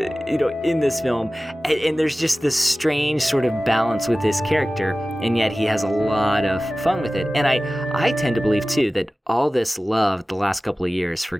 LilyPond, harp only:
\new Staff \with { instrumentName = "Harp" } { \time 6/8 \key e \major \tempo 4. = 42 <e, cis' e' gis'>16 gis'16 fis'16 b16 cis'16 b16 fis'16 b16 gis'16 fis'16 b16 b,16 | \key c \major c,16 d'16 c'16 d'16 g,16 a,16 d'16 c'16 d'16 e'16 d'16 g'16 | c,16 d'16 c'16 d'16 c16 d16 d'16 c'16 d'16 e'16 d'16 f'16 | }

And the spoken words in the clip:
you know in this film. And, and, there's just this strange sort of balance with this character and yet he has a lot of fun with it. And i i tend to believe too that all this love the last couple of years for